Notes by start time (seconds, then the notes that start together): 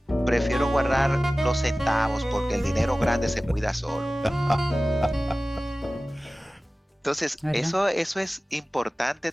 0.08 A#1 F#3 B3 E4 A4 D5
0.37 F3 A#3 D#4 G#4 C#5
0.52 C#4
0.93 C#2 F4
1.24 F4
1.37 D#4
1.77 A#1 C#4
2.22 B3
2.51 A#3
2.60 F1 C#4
3.02 F3 A#3 D#4 G#4 C#5
3.43 A#1
3.88 C#4
4.27 C#2 F4
4.58 F4
4.70 F3 A#3 D#4 G#4 C#5
5.11 A#1 C#4
5.82 F3 A#3 D#4 G#4 C#5
5.95 C#2
6.24 F3 A#3 D#4 G#4 C#5